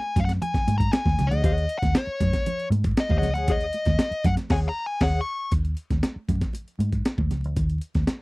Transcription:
0.00 0.19 G#5 loud
0.16 0.38 F#2 medium
0.16 0.24 F5 medium
0.16 kick medium
0.16 closed hi-hat medium
0.16 muted conga soft
0.16 high conga medium
0.16 low conga medium
0.25 0.30 F#5 medium
0.25 snare soft
0.29 closed hi-hat medium
0.42 0.74 G#5 medium
0.42 closed hi-hat loud
0.42 muted conga soft
0.42 low conga medium
0.54 kick loud
0.54 snare soft
0.54 closed hi-hat soft
0.67 0.89 G#2 medium
0.67 closed hi-hat medium
0.67 muted conga soft
0.67 high conga medium
0.78 0.92 A#5 medium
0.78 kick medium
0.78 closed hi-hat soft
0.92 1.27 G#5 medium
0.92 snare loud
0.92 closed hi-hat medium
0.92 muted conga soft
1.05 1.16 D#2 medium
1.05 kick medium
1.05 snare soft
1.05 high conga medium
1.19 1.29 C#2 medium
1.19 snare soft
1.19 closed hi-hat medium
1.19 low conga medium
1.27 1.78 D#5 loud
1.31 1.42 D2 medium
1.31 1.43 G#4 medium
1.31 1.44 C#5 medium
1.31 1.44 F#5 medium
1.31 closed hi-hat soft
1.44 1.65 D#2 loud
1.44 1.64 G#4 medium
1.44 1.64 C#5 medium
1.44 1.64 F#5 medium
1.44 kick loud
1.44 closed hi-hat loud
1.44 muted conga soft
1.58 closed hi-hat soft
1.69 closed hi-hat medium
1.79 1.96 F#5 medium
1.79 kick medium
1.83 1.93 D#2 medium
1.83 snare soft
1.83 closed hi-hat soft
1.83 high conga medium
1.95 2.67 C#5 medium
1.95 snare loud
1.95 closed hi-hat medium
1.95 muted conga soft
2.07 muted picked electric bass stroke soft
2.20 2.31 F#2 medium
2.20 kick loud
2.20 closed hi-hat medium
2.20 high conga medium
2.20 low conga medium
2.33 kick medium
2.33 snare soft
2.33 closed hi-hat medium
2.46 closed hi-hat loud
2.46 muted conga soft
2.46 low conga medium
2.60 closed hi-hat soft
2.70 2.92 G#2 medium
2.70 closed hi-hat medium
2.70 muted conga soft
2.70 high conga medium
2.84 kick loud
2.84 closed hi-hat soft
2.97 3.16 D#5 medium
2.97 snare loud
2.97 closed hi-hat medium
3.09 3.22 D#2 loud
3.09 3.30 G#4 medium
3.09 3.30 C#5 medium
3.09 3.30 F#5 medium
3.09 kick loud
3.09 high conga medium
3.18 3.32 D#5 medium
3.22 3.35 C#2 medium
3.22 snare soft
3.22 closed hi-hat medium
3.22 low conga medium
3.34 3.48 D2 medium
3.34 3.49 C#5 medium
3.34 3.50 F#5 medium
3.34 3.48 G#5 medium
3.34 closed hi-hat soft
3.38 3.48 G#4 soft
3.48 3.69 D#2 loud
3.48 3.65 G#4 medium
3.48 3.65 C#5 medium
3.48 4.28 D#5 medium
3.48 3.65 F#5 medium
3.48 kick loud
3.48 closed hi-hat medium
3.61 closed hi-hat soft
3.73 closed hi-hat medium
3.73 muted conga soft
3.85 3.97 D#2 medium
3.85 kick medium
3.85 snare soft
3.85 closed hi-hat soft
3.85 high conga medium
3.99 snare loud
3.99 closed hi-hat medium
3.99 muted conga soft
4.11 muted picked electric bass stroke soft
4.11 closed hi-hat soft
4.24 4.35 F#2 medium
4.24 4.32 F#5 medium
4.24 kick loud
4.24 closed hi-hat medium
4.24 high conga medium
4.24 low conga medium
4.37 snare soft
4.37 closed hi-hat medium
4.50 4.67 D#2 loud
4.50 4.69 G#4 loud
4.50 4.69 C#5 loud
4.50 4.68 F#5 loud
4.50 4.56 G#5 medium
4.50 kick loud
4.50 snare loud
4.50 crash medium
4.69 4.84 A#5 medium
4.86 5.03 G#5 medium
5.01 5.18 D#2 loud
5.01 5.20 G#4 medium
5.01 5.19 C#5 loud
5.01 5.19 F#5 loud
5.01 5.20 F#5 loud
5.01 kick loud
5.01 snare loud
5.01 crash medium
5.21 5.51 C#6 medium
5.52 5.73 D#2 medium
5.52 kick loud
5.52 closed hi-hat medium
5.52 muted conga soft
5.65 closed hi-hat soft
5.77 closed hi-hat medium
5.90 6.01 D#2 medium
5.90 kick medium
5.90 snare soft
5.90 closed hi-hat soft
5.90 high conga medium
6.03 snare medium
6.03 closed hi-hat medium
6.16 muted picked electric bass stroke soft
6.29 6.39 F#2 medium
6.29 kick medium
6.29 closed hi-hat medium
6.29 high conga medium
6.29 low conga medium
6.41 kick medium
6.41 snare soft
6.41 closed hi-hat soft
6.53 closed hi-hat loud
6.53 muted conga soft
6.68 closed hi-hat soft
6.79 7.01 G#2 medium
6.79 closed hi-hat medium
6.79 muted conga soft
6.79 high conga medium
6.92 kick medium
6.92 closed hi-hat soft
7.05 snare medium
7.05 closed hi-hat medium
7.05 muted conga soft
7.18 7.31 D#2 medium
7.18 kick medium
7.18 high conga medium
7.31 7.45 C#2 medium
7.31 snare soft
7.31 closed hi-hat medium
7.31 low conga medium
7.44 7.55 D2 medium
7.44 closed hi-hat soft
7.56 7.78 D#2 medium
7.56 kick loud
7.56 closed hi-hat medium
7.56 muted conga soft
7.70 closed hi-hat soft
7.81 closed hi-hat medium
7.95 8.06 D#2 medium
7.95 kick medium
7.95 snare soft
7.95 closed hi-hat soft
7.95 high conga medium
8.07 snare loud
8.07 closed hi-hat medium
8.07 muted conga soft

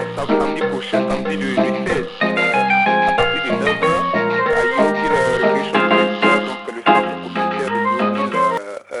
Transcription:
0.00 0.22 A#1 loud
0.29 0.55 D#2 medium
0.29 0.51 D#4 medium
0.29 0.51 G4 medium
0.29 0.51 A#4 loud
0.29 high conga medium
0.29 low timbale medium
0.29 short guiro medium
0.45 short guiro medium
0.61 0.74 C2 medium
0.61 cowbell loud
0.61 high conga soft
0.61 long guiro medium
0.93 1.19 C2 loud
0.93 1.16 E4 medium
0.93 1.16 G4 medium
0.93 1.16 C5 medium
0.93 high conga medium
0.93 short guiro medium
1.10 short guiro medium
1.25 1.51 G2 loud
1.25 cowbell medium
1.25 high conga soft
1.25 long guiro medium
1.57 1.83 C2 medium
1.57 1.79 E4 medium
1.57 1.80 G4 medium
1.57 1.80 C5 medium
1.57 high conga medium
1.57 low conga medium
1.57 short guiro medium
1.73 short guiro medium
1.89 2.02 F2 medium
1.89 cowbell loud
1.89 high conga soft
1.89 long guiro medium
2.21 2.47 F2 loud
2.21 2.44 F4 medium
2.21 2.44 G#4 medium
2.21 2.44 C5 medium
2.21 2.26 D#5 medium
2.21 high conga medium
2.21 short guiro medium
2.37 2.52 F5 loud
2.37 short guiro medium
2.53 2.79 C2 loud
2.53 2.70 G#5 loud
2.53 cowbell medium
2.53 high conga soft
2.53 long guiro medium
2.70 2.85 G5 loud
2.85 3.11 F2 medium
2.85 3.08 F4 medium
2.85 3.08 G#4 medium
2.85 3.09 C5 medium
2.85 3.16 G#5 loud
2.85 high conga medium
2.85 short guiro medium
3.02 short guiro medium
3.17 3.30 A#1 medium
3.17 3.48 F5 loud
3.17 cowbell loud
3.17 high conga soft
3.17 long guiro medium
3.33 low conga medium
3.49 3.75 A#1 medium
3.49 3.72 F4 medium
3.49 3.72 A#4 medium
3.49 3.72 C#5 medium
3.49 high conga medium
3.49 short guiro medium
3.66 3.72 D#5 medium
3.66 short guiro medium
3.81 4.07 F2 loud
3.81 4.27 C#5 medium
3.81 cowbell medium
3.81 high conga soft
3.81 long guiro medium
4.13 4.40 A#1 medium
4.13 4.36 F4 medium
4.13 4.36 A#4 medium
4.13 4.39 A#4 loud
4.13 4.36 C#5 medium
4.13 high conga medium
4.13 low conga medium
4.13 short guiro medium
4.30 short guiro medium
4.38 4.46 C5 loud
4.46 4.59 D#2 medium
4.46 4.69 A#4 loud
4.46 cowbell medium
4.46 high conga soft
4.46 long guiro medium
4.71 4.79 C5 loud
4.77 5.04 D#2 medium
4.77 5.00 G4 medium
4.77 5.01 A#4 medium
4.77 4.93 A#4 medium
4.77 5.01 D#5 loud
4.77 high conga medium
4.77 short guiro medium
4.94 5.55 A#4 medium
4.94 short guiro medium
5.10 5.36 A#1 loud
5.10 cowbell medium
5.10 high conga soft
5.10 long guiro medium
5.42 5.68 D#2 medium
5.42 5.65 G4 medium
5.42 5.65 A#4 medium
5.42 5.65 D#5 medium
5.42 high conga medium
5.42 low timbale medium
5.42 short guiro medium
5.59 short guiro medium
5.74 5.87 F2 loud
5.74 5.85 F4 medium
5.74 5.86 F4 medium
5.74 5.85 G#4 medium
5.74 5.86 G#4 loud
5.74 5.85 C5 medium
5.74 5.86 C5 loud
5.74 5.85 F5 medium
5.74 high conga loud
5.74 high timbale loud
5.74 long guiro loud
5.91 6.03 F2 loud
5.91 6.01 F4 loud
5.91 6.01 F4 medium
5.91 6.01 G#4 loud
5.91 6.01 G#4 medium
5.91 6.01 C5 medium
5.91 6.01 C5 loud
5.91 6.01 C5 medium
5.91 6.01 F5 loud
5.91 high conga loud
5.91 high timbale loud
5.91 long guiro loud
6.22 6.35 F2 loud
6.22 6.33 F4 medium
6.22 6.34 F4 loud
6.22 6.33 G#4 loud
6.22 6.33 G#4 medium
6.22 6.34 G#4 medium
6.22 6.33 C5 loud
6.22 6.33 C5 medium
6.22 6.34 C5 loud
6.22 6.33 F5 loud
6.22 high conga loud
6.22 high timbale loud
6.22 long guiro loud
6.86 6.99 F2 loud
6.86 6.97 F4 loud
6.86 6.98 F4 loud
6.86 6.97 G#4 medium
6.86 6.98 G#4 loud
6.86 6.97 G#4 medium
6.86 6.97 C5 medium
6.86 6.98 C5 loud
6.86 6.97 F5 medium
6.86 high conga loud
6.86 high timbale loud
6.86 long guiro medium
7.03 7.68 F2 medium
7.03 high conga soft
7.03 high timbale medium
7.03 long guiro medium
7.35 7.58 F4 medium
7.35 7.58 G#4 medium
7.35 7.51 G#4 medium
7.35 7.58 C5 medium
7.35 high conga medium
7.35 high timbale medium
7.35 short guiro medium
7.51 7.60 G#4 medium
7.51 high timbale medium
7.51 short guiro medium
7.67 7.94 G#2 medium
7.67 7.84 A#4 medium
7.67 high conga soft
7.67 high timbale medium
7.67 long guiro medium
7.85 8.01 C5 medium
7.99 8.26 G#2 medium
7.99 8.22 F4 medium
7.99 8.22 G#4 medium
7.99 8.22 C5 medium
7.99 8.08 D#5 loud
7.99 high conga medium
7.99 high timbale medium
7.99 low timbale medium
7.99 short guiro medium
8.15 8.25 C#5 medium
8.15 high timbale medium
8.15 short guiro medium
8.32 8.57 F2 medium
8.32 8.49 C5 medium
8.32 high conga soft
8.32 high timbale medium
8.32 long guiro medium
8.50 8.57 A#4 medium

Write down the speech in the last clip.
samedi prochain, samedi le, 16, à partir de 9h, à Yoville Recreation Center, donc le centre communautaire de Yoville,